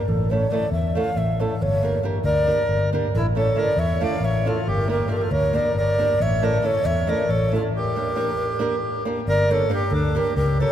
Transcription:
Already playing: A#4
0.08 A1 A4
0.31 A3 C#4 E4 A4 C#5
0.51 A3 C#4 E4 A4 D5
0.72 E2 E5
0.95 A3 C#4 E4 A4 F5
1.17 A1 E5
1.40 A3 C#4 E4 A4
1.62 G1 C#5
1.82 A#3 D4 G4 A#4
2.03 A#3 D4 G4 A#4
2.24 D2 A#4 D5
2.46 A#3 D4 G4 A#4
2.69 G1
2.93 A#3 D4 G4 A#4
3.14 A1 E4 A4
3.35 A3 C#4 E4 A4 C#5
3.55 A3 C#4 E4 A4 A#4
3.60 D5
3.77 E2 C#5 E5
4.00 A3 C#4 E4 A4 D5 F5
4.20 A1 C#5
4.25 E5
4.45 A3 C#4 E4 F4 A4
4.67 G1 G4 A#4
4.88 A#3 D4 G4 A#4
5.08 A#3 D4 F4 G4 A4 A#4
5.16 G4 A#4
5.21 F4 A4
5.31 D2 A#4 C#5
5.53 A#3 D4 G4 A#4 D5
5.75 G1 A#4 D5
5.99 A#3 D4 G4 A#4
6.20 A1 C#5 E5
6.42 A3 C#4 E4 A4 A#4 D5
6.62 A3 C#4 E4 A4 C#5
6.85 E2 C#5 E5
7.07 A3 C#4 E4 A4 A#4 D5
7.28 A1 A4 C#5
7.51 A3 C#4 E4 F4 A4
7.77 G4 A#4
7.96 A#3 D4 G4 A#4
8.16 A#3 D4 G4 A#4
8.59 A#3 D4 G4 A#4
9.05 A#3 D4 G4 A#4
9.27 G1 A#4 D5
9.50 A#3 D4 G4 A4 A#4 C#5
9.69 A#3 D4 G4 A#4
9.74 G4
9.91 D2 D4 A4
10.15 A#3 D4 G4 A#4
10.36 C#2 G4 A#4
10.60 A#3 D4 G4 A4 A#4 C#5

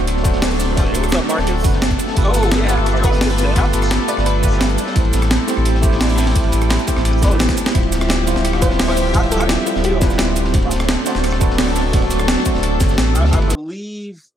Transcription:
Already playing: F#3 A3 C4 D4 F#4 A4 C5
0.00 D1
0.07 closed hi-hat, ride
0.17 snare
0.23 A3 D4 F#4 C5, kick, closed hi-hat, ride, shaker
0.33 snare
0.42 snare, closed hi-hat, open hi-hat
0.51 snare, closed hi-hat
0.60 snare, closed hi-hat, ride, shaker
0.76 D1 A3 D4 F#4 C5, kick, closed hi-hat, ride
0.86 ride
0.95 D1, closed hi-hat, ride, shaker
1.04 cross-stick, closed hi-hat, shaker
1.12 snare, closed hi-hat, ride
1.21 snare
1.29 A3 D4 F#4 C5, closed hi-hat, ride, shaker
1.38 D1, cross-stick, snare
1.47 closed hi-hat, ride
1.63 F#1 A3 D4 F#4 B4, kick, closed hi-hat, ride, shaker
1.73 snare
1.82 snare, closed hi-hat, ride
1.91 kick, closed hi-hat
1.99 closed hi-hat, ride, shaker
2.08 snare
2.15 G1 G3 A3 B3 F4 G4 B4, kick, closed hi-hat, ride
2.25 ride
2.34 snare, closed hi-hat, ride, shaker
2.43 cross-stick, snare, closed hi-hat, shaker
2.51 snare, closed hi-hat, ride
2.68 A3 F4 G4 B4, snare, closed hi-hat, ride, shaker
2.78 G1, cross-stick
2.86 closed hi-hat, ride
2.96 snare
3.02 A3 F4 G4 B4, kick, closed hi-hat, ride, shaker
3.13 snare
3.21 snare, closed hi-hat, open hi-hat
3.30 B4, snare, closed hi-hat
3.39 snare, closed hi-hat, ride, shaker
3.55 G1 A3 F4 G4 B4, kick, closed hi-hat, ride
3.65 ride
3.73 G1, closed hi-hat, ride, shaker
3.82 cross-stick, closed hi-hat, shaker
3.91 snare, closed hi-hat, ride
4.00 snare
4.08 A3 F4 G4 B4 D5, closed hi-hat, ride, shaker
4.17 G1, cross-stick, snare
4.26 B4, closed hi-hat, ride
4.43 A3 F4 G4 B4, kick, closed hi-hat, ride, shaker
4.52 snare
4.60 snare, closed hi-hat, ride
4.70 closed hi-hat
4.78 C4 E4, closed hi-hat, ride, shaker
4.87 snare
4.95 A1 A3 E4 G4 C5, kick, closed hi-hat, ride
5.05 ride
5.13 A1, snare, closed hi-hat, ride, shaker
5.22 cross-stick, snare, closed hi-hat, shaker
5.31 snare, closed hi-hat, ride
5.48 A3 E4 G4 C5, snare, closed hi-hat, ride, shaker
5.57 A1, cross-stick
5.65 closed hi-hat, ride
5.75 snare
5.82 A3 E4 G4 C5, kick, closed hi-hat, ride, shaker
5.92 snare
6.01 snare, closed hi-hat, open hi-hat
6.09 snare, closed hi-hat
6.18 snare, closed hi-hat, ride, shaker
6.26 snare, ride
6.34 A1 A3 E4 G4 C5, kick, closed hi-hat, ride
6.44 ride
6.52 A1, closed hi-hat, ride, shaker
6.62 cross-stick, closed hi-hat, shaker
6.70 snare, closed hi-hat, ride
6.79 snare, closed hi-hat
6.87 A3 E4 G4 C5, kick, closed hi-hat, ride, shaker
6.96 A1, cross-stick, snare
7.05 closed hi-hat, ride
7.21 A3 E4 G4 B4, kick, snare, closed hi-hat, ride, shaker
7.31 A1, shaker
7.39 snare, closed hi-hat, ride
7.49 kick, snare, closed hi-hat
7.58 closed hi-hat, ride, shaker
7.66 snare, closed hi-hat
7.73 D1 F3 G3 C4 E4 F4 G4 C5 E5, kick, closed hi-hat, ride
7.83 ride
7.92 snare, closed hi-hat, ride, shaker
8.01 cross-stick, snare, shaker
8.09 snare, closed hi-hat, ride
8.27 G3 E4 F4 C5, snare, closed hi-hat, ride, shaker
8.36 D1, snare
8.45 cross-stick, closed hi-hat, ride
8.53 cross-stick, snare
8.61 G3 E4 F4 B4 C5, kick, closed hi-hat, ride, shaker
8.70 snare
8.79 snare, closed hi-hat, open hi-hat
8.88 C5, cross-stick, snare
8.97 snare, closed hi-hat, ride, shaker
9.13 D1 G3 E4 F4 C5, kick, closed hi-hat, ride
9.23 ride
9.32 D1 A4, closed hi-hat, ride, shaker
9.41 cross-stick, shaker
9.49 snare, closed hi-hat, ride
9.58 snare
9.66 G3 E4 F4 C5, closed hi-hat, ride, shaker
9.76 D1, snare
9.84 G4, closed hi-hat, ride
10.00 G3 E4 F4 B4, kick, snare, closed hi-hat, ride, shaker
10.10 snare, shaker
10.18 snare, closed hi-hat, ride
10.36 closed hi-hat, ride, shaker
10.44 snare
10.52 D1 F#3 A3 D4 F#4 A4 C5, kick, closed hi-hat, ride
10.62 ride
10.71 D1, snare, closed hi-hat, ride, shaker
10.80 cross-stick, snare, shaker
10.89 snare, closed hi-hat, ride
11.06 A3 D4 F#4 C5, snare, closed hi-hat, ride, shaker
11.15 D1, snare
11.24 cross-stick, closed hi-hat, ride
11.32 cross-stick, snare
11.40 A3 D4 F#4 B4, kick, closed hi-hat, ride, shaker
11.50 snare
11.58 snare, closed hi-hat, open hi-hat
11.67 cross-stick, snare
11.76 snare, closed hi-hat, ride, shaker
11.92 D1 A3 D4 F#4 C5, kick, closed hi-hat, ride
12.02 ride
12.11 D1, closed hi-hat, ride, shaker
12.19 cross-stick, shaker
12.28 snare, closed hi-hat, ride
12.37 snare
12.45 A3 D4 F#4 C5, kick, closed hi-hat, ride, shaker
12.54 D1, snare
12.63 closed hi-hat, ride
12.80 F#1, kick, snare, closed hi-hat, ride, shaker
12.89 snare, shaker
12.98 A1, snare, closed hi-hat, ride
13.15 D2, closed hi-hat, ride, shaker
13.25 snare
13.32 G1 G3 A3 B3 F4 G4 B4, kick, closed hi-hat, ride
13.42 ride
13.50 snare, closed hi-hat, ride, shaker

